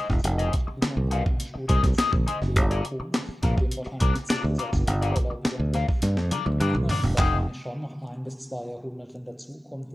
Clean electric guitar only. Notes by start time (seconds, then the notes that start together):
0.10 muted clean electric guitar stroke
0.24 muted clean electric guitar stroke
0.38 D#4 G#4 C5 D#5
0.53 muted clean electric guitar stroke
0.67 muted clean electric guitar stroke
0.82 muted clean electric guitar stroke
1.11 D#4 G#4 C5 F5
1.25 muted clean electric guitar stroke
1.54 muted clean electric guitar stroke
1.68 D#4 G#4 C5 D#5
1.83 muted clean electric guitar stroke
1.98 D#4 G#4 C5 D#5
2.12 muted clean electric guitar stroke
2.27 D#4 G#4 C5 D#5
2.42 muted clean electric guitar stroke
2.56 muted clean electric guitar stroke
2.71 D4 F4 A#4 D5
2.85 muted clean electric guitar stroke
3.00 muted clean electric guitar stroke
3.14 muted clean electric guitar stroke
3.42 D4 F4 A#4 F5
3.57 muted clean electric guitar stroke
3.86 muted clean electric guitar stroke
4.00 D4 F4 A#4 D5
4.15 muted clean electric guitar stroke
4.29 D4 F4 A#4 D5
4.43 muted clean electric guitar stroke
4.58 D4 F4 A#4 D5
4.72 muted clean electric guitar stroke
4.87 muted clean electric guitar stroke
5.02 D4 F4 A#4 D5
5.16 muted clean electric guitar stroke
5.30 muted clean electric guitar stroke
5.45 muted clean electric guitar stroke
5.74 D4 F4 A#4 F5
5.88 muted clean electric guitar stroke
6.17 muted clean electric guitar stroke
6.31 D4 F4 A#4 D5
6.46 muted clean electric guitar stroke
6.60 D4 F4 A#4 D5
6.75 muted clean electric guitar stroke
6.90 D4 F4 A#4 D5
7.04 muted clean electric guitar stroke
7.18 D#4 G#4 C5 D#5